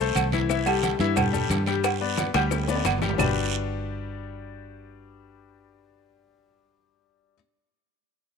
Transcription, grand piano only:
0.00 0.27 A3 medium
0.00 0.27 A4 loud
0.00 0.27 C5 medium
0.33 0.47 E3 medium
0.33 0.47 E4 medium
0.33 0.47 E5 medium
0.49 0.63 E3 medium
0.49 0.63 E4 medium
0.49 0.64 E5 medium
0.66 0.94 G3 medium
0.66 0.94 G4 medium
0.66 0.94 A4 medium
1.00 1.14 E3 medium
1.00 1.14 E4 loud
1.00 1.14 E5 loud
1.16 1.30 G3 medium
1.16 1.30 G4 medium
1.16 1.30 A4 medium
1.33 1.61 G3 medium
1.33 1.61 G4 medium
1.33 1.61 A4 medium
1.67 1.95 G3 medium
1.67 1.95 G4 medium
1.67 1.95 G5 medium
2.01 2.29 B3 medium
2.01 2.29 B4 medium
2.01 2.29 D5 medium
2.35 2.62 G3 medium
2.35 2.63 G4 medium
2.35 2.63 G5 medium
2.69 2.96 B3 medium
2.69 2.96 B4 medium
2.69 2.97 D5 medium
3.02 3.16 G3 medium
3.02 3.16 G4 medium
3.02 3.16 G5 medium
3.18 7.34 G3 loud
3.18 7.34 D4 medium
3.18 7.34 F#4 medium
3.18 7.34 G4 medium
3.18 7.34 B4 medium
3.18 7.34 D5 loud

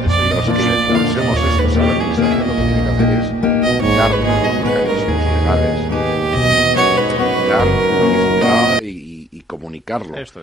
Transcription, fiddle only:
0.08 0.32 D5 loud
0.31 0.49 D#5 medium
0.51 0.96 D5 loud
0.95 1.14 F5 medium
1.18 1.38 D#5 medium
1.36 1.60 C#5 medium
1.59 1.76 B4 medium
1.78 2.01 G4 medium
1.99 2.17 G#4 medium
2.19 2.33 G#4 medium
2.31 2.43 E5 medium
2.42 3.23 D#5 medium
3.62 3.80 D#5 medium
3.81 4.14 C#5 loud
4.13 4.22 B4 medium
4.23 4.46 G#4 medium
4.44 4.63 D#5 medium
4.63 4.85 B4 medium
4.87 5.10 A#4 medium
5.08 5.90 G#4 medium
5.90 6.35 G4 loud
6.33 6.75 D#5 loud
6.75 6.99 C#5 loud
6.97 7.17 B4 medium
7.17 7.61 B4 loud
7.60 8.43 A#4 loud
8.41 8.79 D#5 loud

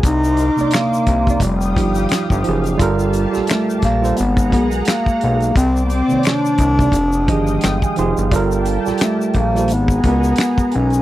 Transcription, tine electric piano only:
0.56 1.15 C3 medium
0.56 1.15 A#3 medium
0.56 0.64 D4 medium
0.61 1.17 D5 medium
0.66 1.19 D#4 medium
1.26 1.42 C3 medium
1.26 1.42 A#3 medium
1.26 1.43 D#4 medium
1.31 1.44 D5 medium
1.76 2.36 F3 medium
1.76 2.36 D#4 medium
1.76 2.37 G4 medium
1.80 2.38 F4 medium
2.44 2.75 F3 medium
2.44 2.75 D#4 medium
2.44 2.76 G4 medium
2.49 2.77 G#4 medium
2.78 3.24 G3 loud
2.78 3.25 F4 loud
2.78 3.25 A4 loud
2.82 3.26 A#4 loud
3.32 3.90 G3 medium
3.32 3.91 F4 medium
3.32 3.91 A4 medium
3.36 3.92 G4 medium
4.00 4.16 G3 medium
4.00 4.17 F4 medium
4.00 4.18 A4 medium
4.05 4.19 C5 medium
4.50 5.54 G#3 medium
4.50 5.55 F#4 medium
4.50 5.56 A#4 medium
4.54 5.56 G#4 medium
6.08 6.66 C3 medium
6.08 6.68 D#3 medium
6.08 6.67 A#3 medium
6.13 6.17 C#5 medium
6.19 6.72 D5 medium
6.79 6.94 C3 medium
6.79 6.94 A#3 medium
6.79 6.95 D#4 medium
6.83 6.96 D5 medium
7.27 7.88 D#3 medium
7.27 7.88 F3 medium
7.27 7.89 G4 medium
7.27 7.61 D#5 medium
7.32 7.90 G#4 medium
7.64 7.81 G5 medium
7.83 7.97 G#5 medium
7.97 8.27 F3 medium
7.97 8.27 D#4 medium
7.97 8.28 G4 medium
7.97 8.30 C6 medium
8.01 8.29 G#4 medium
8.31 8.77 G3 loud
8.31 8.77 F4 loud
8.31 8.78 A4 loud
8.36 8.79 A#4 loud
8.86 9.43 G3 medium
8.86 9.44 F4 medium
8.86 9.45 G4 medium
8.86 9.44 A4 medium
9.55 9.70 G3 medium
9.55 9.70 F4 medium
9.55 9.71 A4 medium
9.59 9.72 C5 medium
10.04 11.02 G#3 medium
10.04 11.02 F#4 medium
10.04 11.02 A#4 medium
10.09 11.02 B4 medium

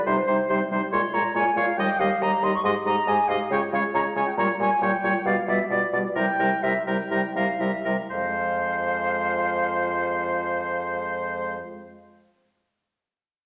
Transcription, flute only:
0.07 0.64 C5 medium
0.92 1.15 C6 loud
1.14 1.35 A#5 medium
1.36 1.58 G#5 medium
1.57 1.79 F5 medium
1.77 2.01 G5 medium
2.00 2.24 F5 medium
2.23 2.45 A#5 medium
2.44 2.54 C6 medium
2.56 2.64 C#6 medium
2.65 2.71 C6 loud
2.87 3.10 A#5 medium
3.08 3.30 G#5 medium
3.28 3.50 F5 medium
3.51 3.57 G5 medium
3.73 3.79 F5 medium
3.95 4.01 A#5 medium
4.16 4.26 G#5 medium
4.26 4.31 G5 medium
4.37 4.43 A#5 medium
4.60 4.83 G#5 medium
4.82 5.28 G5 medium
5.26 5.47 F5 medium
5.48 5.69 E5 medium
5.70 6.15 D5 medium
6.17 6.64 G5 medium
6.63 6.86 E5 medium
6.86 7.10 G5 medium
7.11 7.35 G5 medium
7.35 7.62 F5 medium
7.60 7.88 E5 medium
8.11 11.57 F5 medium

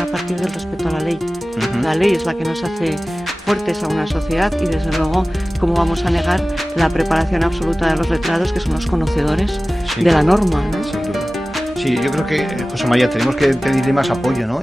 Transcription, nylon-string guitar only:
0.00 0.13 D4 medium
0.00 0.14 D5 medium
0.17 0.35 F3 medium
0.17 0.34 F4 medium
0.38 0.77 G3 medium
0.38 0.77 G4 medium
0.79 0.97 F3 medium
0.79 0.96 F4 loud
1.00 1.17 G3 medium
1.00 1.17 G4 medium
1.21 1.38 F3 medium
1.21 1.37 F4 medium
1.41 1.59 A#3 medium
1.41 1.58 A#4 medium
1.62 1.79 G3 medium
1.62 1.79 G4 medium
1.83 2.00 G#3 medium
1.83 1.99 G#4 medium
2.03 2.43 A#3 medium
2.03 2.42 A#4 medium
2.45 2.62 A#3 medium
2.45 2.62 A#4 loud
2.66 2.83 G#3 medium
2.66 2.82 G#4 medium
2.86 3.03 G3 medium
2.86 3.03 G4 medium
3.07 3.24 F3 medium
3.07 3.24 F4 medium
3.48 3.88 G#3 medium
3.48 3.87 G#4 medium
3.90 4.07 G#3 medium
3.90 4.06 G#4 medium
4.10 4.27 D4 medium
4.10 4.28 D5 medium
4.31 4.48 D#4 medium
4.31 4.48 D#5 medium
4.52 4.68 D4 medium
4.52 4.69 D5 medium
4.72 4.90 G3 medium
4.72 4.89 G4 medium
4.93 5.10 D#4 medium
4.93 5.10 D#5 medium
5.14 5.31 F3 medium
5.14 5.31 F4 medium
5.34 5.74 G3 medium
5.34 5.73 G4 medium
5.76 5.93 G3 medium
5.76 5.93 G4 loud
5.97 6.14 F3 medium
5.97 6.13 F4 medium
6.17 6.34 D#4 medium
6.17 6.34 D#5 medium
6.38 6.55 D4 medium
6.38 6.55 D5 medium
6.59 6.75 D4 medium
6.59 6.76 D5 medium
6.79 6.97 F3 medium
6.79 6.96 F4 medium
7.00 7.39 G3 medium
7.00 7.39 G4 medium
7.42 7.59 F3 medium
7.42 7.58 F4 loud
7.62 7.79 G3 medium
7.62 7.79 G4 medium
7.83 8.00 F3 medium
7.83 8.00 F4 medium
8.04 8.21 A#3 medium
8.04 8.20 A#4 medium
8.24 8.41 G3 medium
8.24 8.41 G4 loud
8.45 8.62 G#3 medium
8.45 8.62 G#4 medium
8.66 9.05 A#3 medium
8.66 9.05 A#4 medium
9.07 9.24 A#3 medium
9.07 9.24 A#4 loud
9.28 9.45 G#3 medium
9.28 9.44 G#4 medium
9.48 9.66 G3 medium
9.48 9.65 G4 medium
9.69 9.86 F3 medium
9.69 9.86 F4 medium
10.11 10.50 G#3 medium
10.11 10.49 G#4 medium
10.52 10.69 G#3 medium
10.52 10.68 G#4 loud
10.72 10.89 D4 medium
10.72 10.90 D5 medium
10.93 11.10 D#4 medium
10.93 11.10 D#5 medium
11.14 11.30 D4 medium
11.14 11.31 D5 medium
11.34 11.52 G3 medium
11.34 11.51 G4 medium
11.55 11.72 D#4 medium
11.55 11.72 D#5 medium
11.76 11.93 F3 medium
11.76 11.93 F4 medium
11.97 12.36 G3 medium
11.97 12.36 G4 medium
12.38 12.55 G3 medium
12.38 12.55 G4 loud
12.59 12.76 F3 medium
12.59 12.75 F4 medium
12.79 12.96 D#4 medium
12.79 12.97 D#5 medium
13.00 13.17 D4 medium
13.00 13.17 D5 medium
13.21 13.38 D4 medium
13.21 13.38 D5 medium
13.42 13.59 F3 medium
13.42 13.58 F4 medium
13.62 14.02 G3 medium
13.62 14.01 G4 medium
14.04 14.21 F3 medium
14.04 14.20 F4 loud
14.24 14.40 G3 medium
14.24 14.40 G4 medium

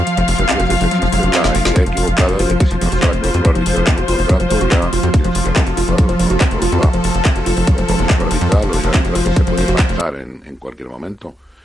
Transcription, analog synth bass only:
0.17 0.24 F1 medium
0.28 0.34 F1 loud
0.38 0.45 F1 medium
0.60 0.66 F1 medium
0.70 0.77 F1 loud
0.81 0.87 F1 medium
1.02 1.08 F1 medium
1.12 1.19 F1 loud
1.23 1.29 F1 medium
1.44 1.51 F1 medium
1.55 1.61 F1 loud
1.65 1.72 F1 medium
1.86 1.93 F1 medium
1.97 2.03 F1 loud
2.08 2.14 F1 medium
2.29 2.35 F1 medium
2.39 2.46 F1 loud
2.50 2.56 F1 medium
2.71 2.77 F1 medium
2.81 2.88 F1 loud
2.92 2.98 F1 loud
3.13 3.20 F1 medium
3.24 3.30 F1 loud
3.34 3.41 F2 loud
3.55 3.62 F1 medium
3.66 3.72 F1 loud
3.76 3.83 F1 medium
3.98 4.04 F1 medium
4.08 4.15 F1 loud
4.19 4.25 F1 medium
4.40 4.46 F1 medium
4.50 4.57 F1 loud
4.61 4.67 F1 loud
4.82 4.89 F1 medium
4.93 4.99 F1 loud
5.03 5.10 F2 medium
5.24 5.31 F1 medium
5.35 5.41 F1 loud
5.46 5.52 F1 medium
5.67 5.73 F1 medium
5.77 5.84 F1 loud
5.88 5.94 F1 loud
6.09 6.15 F1 medium
6.19 6.26 F1 loud
6.30 6.36 F1 loud
6.51 6.58 F1 medium
6.62 6.68 F1 loud
6.72 6.79 F2 medium
6.93 7.00 F1 medium
7.04 7.10 F1 loud
7.15 7.21 F1 medium
7.36 7.42 F1 medium
7.46 7.53 F1 loud
7.57 7.63 F1 medium
7.78 7.84 F1 medium
7.88 7.95 F1 loud
7.99 8.05 F1 loud
8.20 8.27 F1 medium
8.31 8.37 F1 loud
8.41 8.48 F2 medium
8.62 8.69 F1 medium
8.73 8.79 F1 loud
8.84 8.90 F1 medium
9.05 9.11 F1 medium
9.15 9.22 F1 loud
9.26 9.32 F1 medium
9.47 9.53 F1 medium
9.57 9.64 F1 loud
9.68 9.74 F1 medium
9.89 9.96 F1 medium

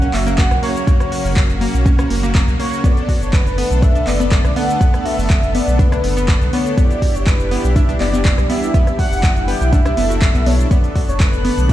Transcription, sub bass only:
0.14 0.44 F#1 medium
0.51 0.59 B1 loud
0.87 0.96 B1 loud
1.25 1.41 F#1 loud
1.50 1.66 F#1 medium
1.74 2.04 B1 medium
2.10 2.41 F#1 medium
2.48 2.56 B1 medium
2.84 2.93 B1 loud
3.21 3.38 F#1 loud
3.46 3.62 F#1 medium
3.71 4.01 B1 medium
4.07 4.38 F#1 medium
4.45 4.52 B1 medium
4.81 4.90 B1 loud
5.18 5.34 F#1 loud
5.43 5.59 F#1 medium
5.67 5.98 B1 medium
6.04 6.35 F#1 medium
6.41 6.49 B1 medium
6.78 6.86 B1 loud
7.15 7.31 F#1 loud
7.40 7.56 F#1 medium
7.64 7.94 B1 medium
8.01 8.31 F#1 medium
8.38 8.46 B1 loud
8.74 8.83 B1 loud
9.12 9.28 F#1 loud
9.36 9.53 F#1 medium
9.61 9.91 B1 medium
9.97 10.28 F#1 medium
10.35 10.65 B1 loud
10.71 10.80 B1 loud
11.08 11.25 F#1 loud
11.33 11.49 F#1 medium
11.58 11.73 B1 medium

